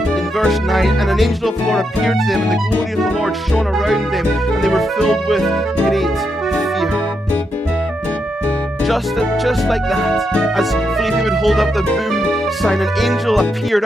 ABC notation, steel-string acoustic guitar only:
X:1
M:4/4
L:1/16
Q:"Swing" 1/4=158
K:E
V:1 name="Steel-string acoustic guitar"
[E,B,=DG]2 z2 [E,B,DG] z3 [C,A,B,^EA]2 z2 [C,A,B,EA] z [B,EA]2 | [B,,F,A,DF]2 z2 [B,,F,A,DF] z3 [B,,F,A,DF]2 z2 [B,,F,A,DF] z [A,DF]2 | [E,B,=DG]2 z2 [E,B,DG] z3 [E,B,DG]2 z2 [E,B,DG] z [B,DG]2 | [E,=G,CEA]2 z2 [E,G,CEA] z3 [E,G,CEA]2 z2 [E,G,CEA] z [CEA]2 |
[E,B,=DG]2 z2 [E,B,DG] z3 [E,B,DG]2 z2 [E,B,DG] z [B,DG]2 | [E,B,=DG]2 z2 [E,B,DG] z3 [E,B,DG]2 z2 [E,B,DG] z [B,DG]2 | [E,=G,CEA]2 z2 [E,G,CEA] z3 [E,G,CEA]2 z2 [E,G,CEA] z [CEA]2 | [E,^A,C=G^A]2 z2 [E,A,CGA] z3 [E,A,CGA]2 z2 [E,A,CGA] z [CGA]2 |
[E,B,=DG]2 z2 [E,B,DG] z3 [E,B,DG]2 z2 [E,B,DG] z [B,DG]2 |]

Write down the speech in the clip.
In verse 9, and an angel of the Lord appeared to them, and the glory of the Lord shone around them, and they were filled with great fear. Just, just like that, as Felipe would hold up the boom sign, an angel appeared